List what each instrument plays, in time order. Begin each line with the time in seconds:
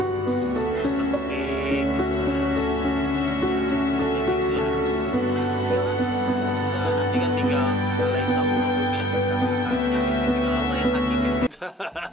Already playing: string section G2 D3 G3 B3 F#5, felt piano B3 G4
0.00 felt piano F#4
0.27 felt piano B3, shaker
0.41 shaker
0.56 string section D2 D3 C#4 F#4 E5, felt piano A4, shaker
0.84 felt piano C#4, shaker
0.99 shaker
1.13 felt piano C#5, shaker
1.42 shaker
1.57 shaker
1.71 felt piano C#4, shaker
1.99 felt piano F#4, shaker
2.13 shaker
2.27 felt piano C#4, shaker
2.56 felt piano A4, shaker
2.70 shaker
2.84 felt piano C#4, shaker
3.12 shaker
3.27 shaker
3.41 felt piano F#4, shaker
3.69 felt piano C#4, shaker
3.84 shaker
3.98 felt piano A4, shaker
4.27 felt piano F#4, shaker
4.42 shaker
4.56 felt piano A4, shaker
4.85 shaker
4.98 shaker
5.13 string section G2 B3 A4 F#5, felt piano B3, shaker
5.41 shaker
5.56 shaker
5.70 felt piano B4, shaker
5.98 felt piano B3, shaker
6.14 shaker
6.27 felt piano B3, shaker
6.56 shaker
6.71 shaker
6.85 felt piano B4, shaker
7.14 felt piano B3, shaker
7.27 shaker
7.42 felt piano B3, string section G5, shaker
7.70 shaker
7.85 shaker
7.99 felt piano B4, shaker
8.27 felt piano B3, shaker
8.43 shaker
8.56 felt piano B3, shaker
8.85 shaker
8.99 shaker
9.13 felt piano B4, shaker
9.41 felt piano B3, shaker
9.56 shaker
9.69 string section D2 C#4 F#4 E5, felt piano B3, shaker
10.00 shaker
10.14 shaker
10.27 felt piano B3, shaker
10.56 shaker
10.71 shaker
10.84 felt piano B3, shaker
11.13 shaker
11.28 shaker
11.42 felt piano B3, shaker